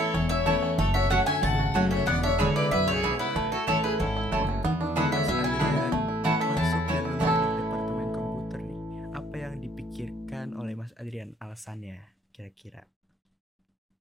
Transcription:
Already playing: steel-string acoustic guitar A2 E3 A3 C#4 E4, five-string banjo A3 A4, mandolin C#5
0.00 five-string banjo E4, fiddle A4
0.14 upright bass E1, steel-string acoustic guitar E2, five-string banjo C#4
0.29 five-string banjo E4, fiddle C#5, mandolin E5
0.46 steel-string acoustic guitar E3 A3 C#4 E4, mandolin A3 E4 C#5 A5, five-string banjo A3
0.62 five-string banjo C#4
0.78 upright bass F#1, steel-string acoustic guitar F#2, five-string banjo A3, fiddle A4, mandolin C#5
0.94 five-string banjo F#4, fiddle C#5, mandolin E5
1.10 steel-string acoustic guitar F#3 A3 C#4 F#4, mandolin A3 F#4 C#5 F#5, five-string banjo A3, fiddle C#5
1.26 five-string banjo C#4, fiddle E5, mandolin G#5
1.42 upright bass G#1, steel-string acoustic guitar C#3, five-string banjo A3, fiddle F#5, mandolin A5
1.59 five-string banjo F#4
1.74 upright bass F#1, steel-string acoustic guitar F#3 A3 C#4 F#4, five-string banjo F#3, mandolin A3 F#4 C#5 F#5
1.91 five-string banjo C#4, fiddle C#5, mandolin E5
2.07 upright bass E1, steel-string acoustic guitar E2, five-string banjo B3, fiddle D5, mandolin F#5
2.23 five-string banjo D4, fiddle C#5, mandolin E5
2.38 steel-string acoustic guitar D3 G#3 B3 E4, mandolin D4 G#4 C#5 E5 B5, five-string banjo E4, fiddle G#4
2.56 five-string banjo E4, fiddle B4, mandolin D5
2.71 upright bass B1, steel-string acoustic guitar F#2, five-string banjo B3, fiddle B4, mandolin E5
2.87 five-string banjo E4, fiddle G#4, mandolin C#5
3.03 steel-string acoustic guitar G#2, mandolin D4 G#4 E5 B5, five-string banjo E4
3.19 five-string banjo B3, fiddle E4, mandolin B4
3.35 upright bass A1, steel-string acoustic guitar A2, five-string banjo A3
3.52 five-string banjo E4, fiddle F#4, mandolin A4
3.67 upright bass A1, steel-string acoustic guitar E3 A3 C#4 E4, mandolin A3 E4 C#5 A5, five-string banjo A4, fiddle A4
3.83 five-string banjo E4, fiddle G#4, mandolin B4
4.00 upright bass G#1, steel-string acoustic guitar G#2, five-string banjo C#4, fiddle E4, mandolin A4
4.17 five-string banjo E4
4.31 upright bass F#1, steel-string acoustic guitar F#2, mandolin A3 E4 C#5 A5, five-string banjo A3
4.49 five-string banjo C#4
4.64 upright bass E2, steel-string acoustic guitar E2, five-string banjo B3
4.81 five-string banjo D4
4.96 steel-string acoustic guitar D3 G#3 B3 E4, mandolin D4 G#4 E5 F#5 B5, fiddle D4, five-string banjo E4
5.12 five-string banjo B3, fiddle C#4, mandolin E5
5.28 upright bass B1, steel-string acoustic guitar B2, fiddle B3, five-string banjo E4, mandolin E5
5.44 five-string banjo E4, fiddle E4, mandolin G#5
5.59 steel-string acoustic guitar D3 G#3 B3 E4, mandolin D4 G#4 E5 B5, five-string banjo E4
5.76 steel-string acoustic guitar B3 E4, five-string banjo E4
5.92 upright bass A1, steel-string acoustic guitar A2, five-string banjo A3
6.08 five-string banjo E4
6.24 steel-string acoustic guitar E3 A3 C#4 E4, mandolin A3 E4 C#5 F#5 A5, five-string banjo A3, fiddle C#4
6.40 fiddle C#4, five-string banjo A4, mandolin E5
6.56 upright bass E2, steel-string acoustic guitar E2, five-string banjo C#4, fiddle E4, mandolin A5
6.73 five-string banjo A4
6.88 steel-string acoustic guitar E3 A3 C#4 E4, mandolin A3 E4 C#5 A5, five-string banjo C#4
7.05 five-string banjo E4
7.19 upright bass A1, steel-string acoustic guitar A2 E3 A3 C#4 E4, mandolin A3 E4 C#5 A5, five-string banjo A3
7.23 five-string banjo C#4 E4 A4

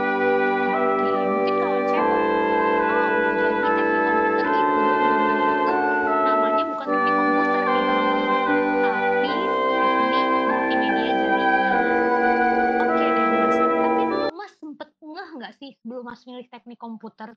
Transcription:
Already playing: bassoon G2, french horn B3, clarinet G4, oboe B4, flute G5
0.74 oboe E5
1.13 french horn B3, clarinet G4, oboe D5, flute G5
1.97 french horn A3, clarinet E4, oboe C5, flute A5
2.81 oboe B4
3.62 french horn A3, clarinet E4, oboe A4, flute A5
4.43 bassoon F#2, french horn A3, clarinet D4, oboe C5, flute A5
5.69 oboe F#5
6.07 oboe E5
6.87 bassoon G2, french horn B3, clarinet D4, oboe D5, flute G5
7.67 oboe C5
8.47 french horn B3, clarinet D4, oboe B4, flute G5
9.27 bassoon C2, oboe C5
9.70 french horn C4, clarinet E4, flute G5
10.11 bassoon C2
10.49 french horn C4, clarinet E4, flute G5, oboe A5
10.89 bassoon C2, oboe G5
11.30 french horn C4, clarinet E4, flute G5
11.70 bassoon C#2, french horn A#3, clarinet E4, oboe F#5, flute G5
12.10 french horn A#3, clarinet E4, flute G5
12.51 bassoon C#2
12.88 french horn A#3, clarinet E4, oboe E5, flute G5
13.30 bassoon C#2
13.69 french horn A#3, clarinet E4, flute G5
14.11 bassoon D2, oboe D5

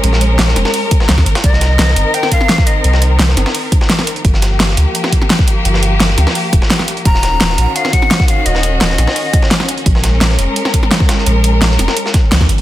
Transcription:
Already playing: string section G#3 C#4 A#4
0.04 sub bass A#1, closed hi-hat
0.13 snare
0.21 closed hi-hat
0.39 sub bass A#1, snare, closed hi-hat
0.48 snare
0.56 sub bass F1, snare, closed hi-hat
0.65 snare
0.74 closed hi-hat, open hi-hat
0.91 kick, closed hi-hat
1.00 snare
1.09 sub bass C#2, snare, closed hi-hat
1.18 sub bass D#2, kick, snare
1.26 sub bass G#1, closed hi-hat
1.35 snare, closed hi-hat
1.44 sub bass C2, string section D#3 C4, flute D#5, kick, closed hi-hat
1.53 snare
1.61 snare, closed hi-hat
1.79 sub bass C2, snare, closed hi-hat
1.88 snare
1.96 sub bass G1, closed hi-hat
2.14 flute G5, closed hi-hat
2.23 snare
2.32 flute F5, kick, closed hi-hat
2.41 snare
2.49 snare, closed hi-hat
2.58 kick, snare
2.67 flute D#5, closed hi-hat
2.84 sub bass C2, closed hi-hat
2.93 snare
3.02 closed hi-hat
3.19 sub bass C2, snare, closed hi-hat
3.28 snare
3.37 sub bass G1, snare, closed hi-hat
3.46 snare
3.54 closed hi-hat, open hi-hat
3.72 kick, closed hi-hat
3.81 snare
3.90 snare, closed hi-hat
3.99 snare
4.07 closed hi-hat
4.16 closed hi-hat
4.25 sub bass G1, string section F3 A#3 G4, kick, closed hi-hat
4.34 snare
4.42 snare, closed hi-hat
4.60 sub bass G1, snare, closed hi-hat
4.69 snare
4.77 sub bass D2, closed hi-hat
4.95 closed hi-hat
5.04 snare
5.12 kick, closed hi-hat
5.22 snare
5.30 snare, closed hi-hat
5.39 kick, snare
5.48 closed hi-hat
5.65 sub bass G1, closed hi-hat
5.74 snare
5.83 closed hi-hat
6.00 sub bass G1, snare, closed hi-hat
6.09 snare
6.18 sub bass D2, snare, closed hi-hat
6.27 snare
6.35 closed hi-hat, open hi-hat
6.53 sub bass D1, kick, closed hi-hat
6.62 snare
6.70 snare, closed hi-hat
6.79 snare
6.88 closed hi-hat
6.97 closed hi-hat
7.05 sub bass D#1, string section D#3 C#4 F#4, flute A#5, kick, closed hi-hat
7.14 snare
7.23 snare, closed hi-hat
7.40 sub bass D#1, snare, closed hi-hat
7.50 snare
7.58 sub bass A#1, closed hi-hat
7.76 flute F5, closed hi-hat
7.85 snare
7.93 flute F#5, kick, closed hi-hat
8.02 snare
8.11 snare, closed hi-hat
8.20 kick, snare
8.28 flute F5, closed hi-hat
8.46 sub bass D#1, flute D#5, closed hi-hat
8.55 snare
8.63 closed hi-hat
8.81 sub bass D#1, flute D#5, snare, closed hi-hat
8.90 snare
8.98 sub bass A#1, snare, closed hi-hat
9.07 snare
9.16 closed hi-hat, open hi-hat
9.33 kick, closed hi-hat
9.42 snare
9.51 snare, closed hi-hat
9.60 snare
9.68 closed hi-hat
9.78 closed hi-hat
9.86 sub bass A#1, string section G#3 A#4, kick, closed hi-hat
9.95 snare
10.04 snare, closed hi-hat
10.21 sub bass A#1, snare, closed hi-hat
10.30 snare
10.39 sub bass F1, closed hi-hat
10.56 closed hi-hat
10.65 snare
10.74 kick, closed hi-hat
10.83 snare
10.91 snare, closed hi-hat
11.00 kick, snare
11.09 snare, closed hi-hat
11.18 snare
11.26 sub bass A#1, closed hi-hat
11.44 closed hi-hat
11.62 sub bass A#1, snare, closed hi-hat
11.71 snare
11.79 sub bass F1, snare, closed hi-hat
11.88 snare
11.97 closed hi-hat
12.06 snare
12.14 kick, snare, closed hi-hat
12.32 sub bass C#2, snare, closed hi-hat
12.41 sub bass D#2, kick, snare
12.49 sub bass G#1, closed hi-hat
12.58 closed hi-hat

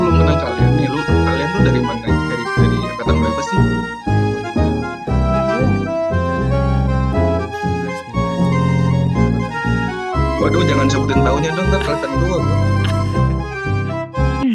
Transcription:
Already playing: bandoneon E4 E5
0.03 grand piano D#2
0.08 grand piano E2 E3 G#3 B3 G#4, double bass E2, violin section G#5
0.46 bandoneon F#4 F#5
0.58 grand piano B1 B2 E3 G#3 B3 G#4, double bass B1
0.71 bandoneon G#4 G#5
0.96 bandoneon A#4 A#5
1.08 double bass E2, grand piano E2 E3 G#3 B3 G#4
1.57 double bass B1, grand piano B1 B2 E3 G#3 B3 G#4
1.83 bandoneon B4 B5
2.07 grand piano D#2 D#3 G3 A#3 G4, double bass D#2, bandoneon A#4 A#5, violin section C6
2.45 bandoneon G4 G5
2.57 double bass A#1, grand piano A#1 A#2 D#3 G3 A#3 G4
2.83 bandoneon D#5 D#6
3.06 grand piano D#2 D#3 G3 A#3 G4, double bass D#2, bandoneon C#5 C#6, violin section A#5
3.15 bandoneon C6
3.22 bandoneon C#5 C#6
3.46 bandoneon A#4 A#5
3.56 grand piano A#1 A#2 D#3 G3 A#3 G4, double bass A#1
3.81 bandoneon A#4 A#5
4.04 grand piano G#1 G#2 D#3 G#3 C4 G#4, double bass G#1, bandoneon G#4 G#5, violin section G#5
4.44 bandoneon F4 F5
4.55 grand piano D#1 D#2 D#3 G#3 C4 G#4, double bass D#2, bandoneon D#4 D#5
4.82 bandoneon F4 F5
5.07 grand piano C2 C3 E3 A#3 C4 G4, double bass C2, bandoneon E4 E5, violin section G5
5.34 bandoneon G#4 G#5
5.48 bandoneon G4 G5
5.59 grand piano G1 G2 E3 A#3 C4 G4, double bass G1
5.86 bandoneon E4 E5
6.10 double bass F2, grand piano F2 F3 G#3 C4 G4, bandoneon C4 C5, violin section G5
6.35 double bass C2, grand piano C2 F3 G3 G#3 G4
6.50 bandoneon C#4 C#5
6.88 bandoneon C4 C5
7.12 grand piano F2 F3 G#3 C#4 G#4, double bass F2, bandoneon E4 E5, violin section G#5
7.38 bandoneon G4 G5
7.51 bandoneon G#4 G#5
7.63 grand piano F2 F3 G#3 C#4 G#4, double bass F2
7.88 bandoneon C5 C6
8.13 grand piano A#1 A#2 F3 A#3 C#4 G#4, double bass A#1, bandoneon C#5 C#6, violin section A#5
8.37 grand piano F1 F2 F3 A#3 C#4 G#4, double bass F1
8.52 bandoneon C5 C6
8.90 bandoneon C#5 C#6
9.13 grand piano A#1 A#2 F#3 A#3 C#4 G#4, double bass A#1, violin section G#5, bandoneon C6
9.17 bandoneon C5
9.39 bandoneon C5 C6
9.51 bandoneon A#4 A#5
9.64 grand piano A#1 A#2 F#3 A#3 C#4 G#4, double bass A#1
9.88 bandoneon F#4 F#5
10.13 grand piano C#2 C#3 G#3 C4 F4, double bass C#2, bandoneon E4 E5, violin section C6
10.37 grand piano G#1 G#2 C#3 G#3 C4, double bass G#1, bandoneon C#5 C#6
10.42 grand piano F4
10.51 bandoneon C5 C6
10.89 bandoneon G#4 G#5
11.11 double bass C#2, grand piano C#2 C#3 F3 A#3 F4, bandoneon F4 F5, violin section A#5
11.36 bandoneon G#4 G#5
11.49 bandoneon G4 G5
11.64 double bass C#2, grand piano C#2 C#3 F3 A#3 F4
11.87 bandoneon E4 E5
12.12 grand piano C2 C3 E3 G3 E4, double bass C2, bandoneon C4 C5, violin section C6
12.24 bandoneon G4 G5
12.37 grand piano G1 G2 C3 E3 G3 E4, double bass G1, bandoneon E5
12.41 bandoneon E4
12.61 bandoneon C4 C5
12.76 bandoneon G4 G5
12.88 bandoneon E4 E5
13.13 grand piano C2 C3 E3 G3 E4, double bass C2, bandoneon C4 C5
13.40 bandoneon G#4 G#5
13.51 bandoneon G4 G5
13.65 double bass G1, grand piano G1 G2 C3 E3 G3 E4
13.89 bandoneon E4 E5
14.14 grand piano C#2 C#3 F3 G#3 F4, double bass C#2, bandoneon C4 C5, violin section G#5

